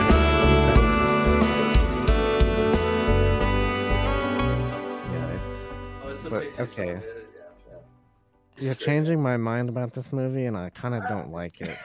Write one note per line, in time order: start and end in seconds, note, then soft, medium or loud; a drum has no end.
0.00 0.75 D3 medium
0.00 0.41 A3 medium
0.00 0.72 A3 medium
0.00 0.13 D4 loud
0.00 0.41 D4 medium
0.00 0.42 F#4 medium
0.00 3.35 F#4 medium
0.00 0.42 A4 medium
0.10 0.34 D2 medium
0.10 0.76 E4 loud
0.10 snare loud
0.26 closed hi-hat soft
0.41 0.67 C#2 medium
0.41 0.72 A3 medium
0.41 0.72 D4 medium
0.41 0.73 F#4 medium
0.41 0.73 A4 medium
0.41 closed hi-hat medium
0.59 closed hi-hat soft
0.74 1.00 D2 medium
0.74 1.70 D3 medium
0.74 1.21 A3 medium
0.74 3.36 B3 medium
0.74 1.21 D4 medium
0.74 1.43 D4 loud
0.74 1.21 F#4 medium
0.74 1.21 B4 medium
0.74 kick loud
0.74 closed hi-hat medium
0.92 closed hi-hat soft
1.08 closed hi-hat medium
1.25 1.50 D2 medium
1.25 1.55 A3 medium
1.25 1.55 D4 medium
1.25 1.56 F#4 medium
1.25 1.56 B4 medium
1.25 closed hi-hat soft
1.42 1.80 B3 medium
1.42 snare loud
1.57 2.03 A3 medium
1.57 2.04 D4 medium
1.57 2.04 F#4 medium
1.57 2.04 A4 medium
1.57 closed hi-hat soft
1.74 1.99 D2 medium
1.74 kick medium
1.74 closed hi-hat medium
1.91 closed hi-hat soft
2.07 2.53 A3 medium
2.07 2.76 A3 medium
2.07 2.53 D4 medium
2.07 2.53 F#4 medium
2.07 2.53 A4 medium
2.07 kick medium
2.07 closed hi-hat medium
2.24 closed hi-hat soft
2.40 2.65 F#2 medium
2.40 kick medium
2.40 closed hi-hat medium
2.56 3.02 A3 medium
2.56 3.02 D4 medium
2.56 3.03 F#4 medium
2.56 3.03 A4 medium
2.56 closed hi-hat soft
2.73 2.98 E2 medium
2.73 3.40 B3 medium
2.73 snare loud
2.89 closed hi-hat soft
3.06 3.31 F#1 medium
3.06 3.37 A3 medium
3.06 3.37 D4 medium
3.06 3.37 F#4 medium
3.06 3.37 A4 medium
3.06 closed hi-hat medium
3.23 closed hi-hat soft
3.39 3.64 G1 medium
3.39 4.34 G2 medium
3.39 8.63 B3 medium
3.39 3.85 B3 medium
3.39 4.08 B3 medium
3.39 3.85 D4 medium
3.39 8.63 G4 medium
3.39 3.85 G4 medium
3.39 3.86 B4 medium
3.89 4.14 G1 medium
3.89 4.19 B3 medium
3.89 4.19 D4 medium
3.89 4.20 G4 medium
3.89 4.20 A4 medium
4.06 4.39 C#4 medium
4.21 4.67 B3 medium
4.21 4.67 D4 medium
4.21 4.68 G4 medium
4.21 4.68 B4 medium
4.39 4.63 B1 medium
4.39 4.54 C#4 medium
4.71 5.17 B3 medium
4.71 7.97 B3 medium
4.71 5.17 D4 medium
4.71 5.17 G4 medium
4.71 5.17 D5 medium
5.05 5.29 B1 medium
5.20 5.66 B3 medium
5.20 5.66 D4 medium
5.20 5.67 G4 medium
5.20 5.67 C#5 medium
5.37 5.62 G1 medium
5.70 5.95 F#1 medium
5.70 6.00 B3 medium
5.70 6.00 D4 medium
5.70 6.01 G4 medium
5.70 6.01 B4 medium
6.03 6.28 G1 medium
6.03 6.98 G2 medium
6.03 6.49 B3 medium
6.03 6.49 D4 medium
6.03 6.49 G4 medium
6.03 6.49 B4 medium
6.52 6.77 G1 medium
6.52 6.83 B3 medium
6.52 6.83 D4 medium
6.52 6.83 G4 medium
6.52 6.83 D5 medium
6.84 7.31 B3 medium
6.84 7.31 D4 medium
6.84 7.31 G4 medium
6.84 7.31 B4 medium
7.02 7.27 G1 medium
7.34 7.80 B3 medium
7.34 7.80 D4 medium
7.34 7.80 G4 medium
7.34 7.81 D5 medium
7.68 7.93 B1 medium
7.84 8.30 B3 medium
7.84 8.30 D4 medium
7.84 8.30 G4 medium
7.84 8.30 D5 medium
8.01 8.26 A1 medium
8.33 8.59 F#1 medium
8.33 8.64 B3 medium
8.33 8.64 D4 medium
8.33 8.64 G4 medium
8.33 8.64 B4 medium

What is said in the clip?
I didn't even notice better it, to be honest. Maybe I just don't know that song, but I never. Mm, yeah, noticed it. maybe. Yeah, it's Oh, it's a But, Pixie song. okay. Yeah, yeah, yeah. you're changing my mind about this movie, and I kind of don't like it.